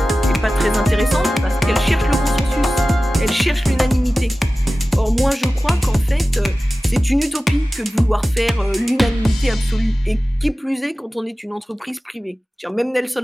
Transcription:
Already playing: C4 D#4 F4 G#4 C5
0.09 G#4, kick, open hi-hat, djembe tone
0.23 F1 C4, closed hi-hat, muted conga, shaker
0.35 D#4, finger snap, kick, closed hi-hat, shaker
0.49 G#4, shaker
0.60 F4, open hi-hat, muted conga, low conga
0.74 closed hi-hat, shaker
0.86 F1 C#4 D#5, kick, closed hi-hat, high conga, djembe tone, shaker
0.99 C4, shaker
1.11 F1 C5, open hi-hat, muted conga, low conga
1.24 C4 C#4 F4 G#4 C5, closed hi-hat, djembe slap, high conga, shaker
1.37 C#4, finger snap, kick, closed hi-hat, high conga, shaker
1.50 C5, muted conga, shaker
1.62 C2 C4 C#4 F4 G#4 C5 D#5, finger snap, open hi-hat, high conga, low conga
1.76 F1, closed hi-hat, djembe slap, shaker
1.87 G#3, kick, closed hi-hat, muted conga, shaker
2.01 G#1 G#4, shaker
2.12 F1 C#4, open hi-hat, djembe tone, high conga, low conga
2.26 closed hi-hat, muted conga, shaker
2.38 C#4, finger snap, kick, closed hi-hat, high conga, shaker
2.51 C5, shaker
2.63 F4, open hi-hat, muted conga, djembe slap
2.77 F1 F5, closed hi-hat, shaker
2.89 F5, kick, closed hi-hat, high conga, djembe tone, low conga, shaker
3.03 shaker
3.15 F1, open hi-hat, muted conga, low conga
3.27 closed hi-hat, djembe slap, high conga, shaker
3.39 finger snap, kick, closed hi-hat, high conga, shaker
3.54 muted conga, shaker
3.65 C2, open hi-hat, high conga, low conga
3.79 F1, closed hi-hat, djembe slap, shaker
3.91 F1, kick, closed hi-hat, muted conga, djembe tone, shaker
4.05 shaker
4.16 kick, open hi-hat, djembe tone
4.30 closed hi-hat, muted conga, shaker
4.41 F1, finger snap, kick, closed hi-hat, shaker
4.56 shaker
4.67 open hi-hat, muted conga, low conga
4.80 closed hi-hat, shaker
4.92 F1, kick, closed hi-hat, shaker
5.06 shaker
5.18 F1, open hi-hat
5.31 closed hi-hat, shaker
5.43 finger snap, kick, closed hi-hat, shaker
5.57 shaker
5.69 C2, finger snap, open hi-hat
5.82 F1, closed hi-hat, shaker
5.94 kick, closed hi-hat, shaker
6.08 F1, shaker
6.20 F1, open hi-hat
6.33 closed hi-hat, shaker
6.45 finger snap, kick, closed hi-hat, shaker
6.59 shaker
6.71 open hi-hat
6.84 F1, closed hi-hat, shaker
6.96 kick, closed hi-hat
7.22 open hi-hat
7.35 closed hi-hat
7.47 finger snap, kick, closed hi-hat
7.72 open hi-hat
7.86 closed hi-hat
7.98 kick, closed hi-hat
8.23 kick, open hi-hat
8.37 closed hi-hat
8.49 finger snap, kick, closed hi-hat
8.74 open hi-hat
8.88 closed hi-hat
9.00 F1, kick, snare
9.25 F1, kick, crash

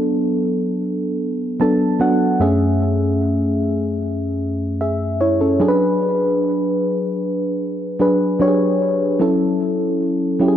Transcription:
Already playing: F#3 B3 D4 A4
1.60 F#3 B3 D4 A4 A5
2.00 F#3 B3 D4 F#4 F#5
2.40 F#2 A3 C#4 G#4 E5
4.81 G#4 E5
5.21 E4 C#5
5.41 C#4 A4
5.60 F#3 D4 G#4 A4
5.68 B4
7.99 F#3 D4 G#4 B4
8.40 F#3 D4 G4 C#5
8.48 G#4
9.19 F#3 C#4 E4 A4
10.40 F#3 C#4 E4 G4
10.48 G#4

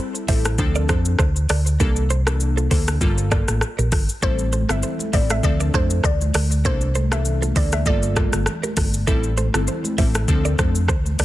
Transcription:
Already playing: G3 C4 E4 A4
0.15 shaker
0.28 A1 G3 C4 E4 A4 C5 E5, kick, open hi-hat, shaker
0.45 cross-stick, shaker
0.58 D2 F3 C4 D4 A4, kick, shaker
0.75 A#4 D5, shaker
0.89 F2 F3 C4 D4 A4 C5, kick, cross-stick, shaker
1.05 shaker
1.19 D2 A4 C5, kick, cross-stick, shaker
1.36 shaker
1.49 D2 A#4 D5, cross-stick, open hi-hat, shaker
1.67 shaker
1.80 C2 E3 A#3 D4 G4 A4 A#4, kick, shaker
1.96 shaker
2.10 A4 C5, shaker
2.27 E3 A#3 D4 G4 A4 A#4, cross-stick, shaker
2.40 shaker
2.57 F4 A4, shaker
2.70 D2 E3 A#3 D4 A4 C5, kick, open hi-hat, shaker
2.88 cross-stick, shaker
3.01 G1 G3 A#3 F4 A4, kick, shaker
3.18 shaker
3.31 G3 A#3 F4 A4 A#4 D5, kick, cross-stick, shaker
3.48 A1, cross-stick, shaker
3.61 cross-stick, shaker
3.78 A#1 G4 A#4, shaker
3.92 G1 F4 A4, kick, cross-stick, open hi-hat, shaker
4.09 shaker
4.22 A1 G3 C4 E4 A4 C5, kick, shaker
4.39 shaker
4.53 A4 C5, high conga, shaker
4.69 G1 G3 C4 E4 F4 A4 E5, cross-stick, shaker
4.83 A4 C5, low conga, shaker
4.99 high conga, shaker
5.13 A1 G3 C4 E4 A4 C5 D5 E5, kick, open hi-hat, low conga, shaker
5.30 E5, cross-stick, high conga, shaker
5.43 D2 F3 C4 D4 A4 D5, kick, shaker
5.60 A#4 D5, shaker
5.74 F2 F3 C4 D4 A4 C5, kick, cross-stick, high conga, shaker
5.90 shaker
6.04 D2 A4 C5 D5, kick, cross-stick, low conga, shaker
6.21 high conga, shaker
6.34 D2 A#4 D5, cross-stick, open hi-hat, high conga, shaker
6.52 shaker
6.65 C2 E3 A#3 D4 G4 A4 A#4 C5, kick, shaker
6.81 shaker
6.95 A4 C5, high conga, shaker
7.12 E3 A#3 D4 G4 A4 A#4 E5, cross-stick, shaker
7.25 low conga, shaker
7.42 F4 A4, high conga, shaker
7.55 D2 E3 A#3 D4 A4 C5 D5, kick, open hi-hat, low conga, shaker
7.72 E5, cross-stick, high conga, shaker
7.86 G1 G3 A#3 F4 A4 D5, kick, shaker
8.03 shaker
8.16 G3 A#3 F4 A4 A#4 D5, kick, cross-stick, high conga, shaker
8.33 G1, cross-stick, shaker
8.46 cross-stick, low conga, shaker
8.63 G4 A#4, high conga, shaker
8.77 G1 F4 A4, kick, cross-stick, open hi-hat, high conga, shaker
8.94 shaker
9.07 A1 G3 C4 E4 A4, kick, shaker
9.23 shaker
9.37 A4 C5, high conga, shaker
9.54 G1 G3 C4 E4 F4 A4, cross-stick, shaker
9.67 A4 C5, low conga, shaker
9.84 high conga, shaker
9.98 A1 G3 C4 E4 A4 C5 E5, kick, open hi-hat, low conga, shaker
10.15 cross-stick, high conga, shaker
10.28 D2 F3 C4 D4 A4, kick, shaker
10.45 A#4 D5, shaker
10.58 F2 F3 C4 D4 A4 C5, kick, cross-stick, high conga, shaker
10.75 shaker
10.88 D2 A4 C5, kick, cross-stick, low conga, shaker
11.06 high conga, shaker
11.19 D2 A#4 D5, cross-stick, open hi-hat, high conga, shaker

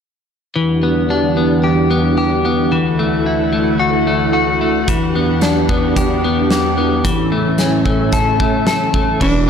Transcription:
0.54 E2 E3 D4 G4 F#5
0.83 B3
1.10 D4
1.37 B3
1.64 G4
1.91 B3
2.18 G4
2.45 B3
2.72 D2 D3 E3 E4 A4
2.99 A3
3.26 E4
3.53 A3
3.80 F#4
4.07 A3
4.33 F#4
4.61 A3
4.87 E2 E3 D4 G4, kick, closed hi-hat
5.15 B3
5.41 D4, snare, closed hi-hat
5.69 B3, kick
5.96 G4, kick, closed hi-hat
6.24 B3
6.51 G4, snare, closed hi-hat
6.78 B3
7.05 A2 E3 C#4 A4 E5, kick, closed hi-hat
7.32 A3
7.58 C#4, snare, closed hi-hat
7.86 A3, kick
8.12 A4, kick, closed hi-hat
8.40 A3, kick
8.67 A4, snare, closed hi-hat
8.94 A3, kick
9.21 E1 E3 D4 G4 E5 B5 D6, kick, crash

